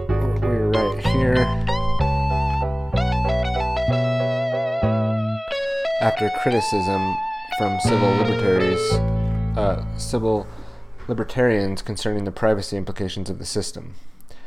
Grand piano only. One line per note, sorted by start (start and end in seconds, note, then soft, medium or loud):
0.09 0.32 F#4 medium
0.09 0.33 G#4 medium
0.09 0.33 D5 medium
0.42 0.65 F#4 medium
0.42 0.65 G#4 medium
0.42 0.65 D5 medium
0.73 0.96 F#4 medium
0.73 0.97 G#4 medium
0.73 0.97 D5 medium
1.04 1.27 G4 medium
1.04 1.27 B4 medium
1.04 1.28 C#5 medium
1.36 1.59 G4 medium
1.36 1.59 B4 medium
1.36 1.60 E5 medium
1.67 1.91 G4 medium
1.67 1.91 B4 medium
1.67 1.91 C#5 medium
1.99 2.22 G4 medium
1.99 2.23 B4 soft
1.99 2.23 C#5 medium
2.30 2.54 G4 medium
2.30 2.54 B4 soft
2.30 2.54 E5 medium
2.61 2.85 G4 medium
2.61 2.85 B4 soft
2.61 2.86 E5 medium
2.92 3.17 G4 soft
2.92 3.17 B4 soft
2.92 3.17 C#5 medium
3.24 3.49 G4 medium
3.24 3.48 B4 soft
3.24 3.49 C#5 medium
3.54 3.80 G4 medium
3.54 3.80 B4 medium
3.54 3.80 E5 medium
3.89 4.12 G4 medium
3.89 4.13 B4 soft
3.89 4.13 C#5 medium
4.19 4.44 G4 medium
4.19 4.44 B4 medium
4.19 4.44 C#5 medium
4.52 4.76 G4 medium
4.52 4.77 B4 soft
4.52 4.77 C#5 medium
4.82 5.07 G4 medium
4.82 5.08 B4 medium
4.82 5.08 C#5 medium
7.84 8.11 G#4 medium
7.84 8.11 C5 medium
7.84 8.12 D5 medium
8.17 8.46 G#4 medium
8.17 8.46 C5 medium
8.17 8.46 F5 medium
8.55 8.83 G#4 medium
8.55 8.83 C5 soft
8.55 8.83 D5 medium
8.90 12.63 G4 medium
8.90 12.64 B4 medium
8.94 12.67 C#5 medium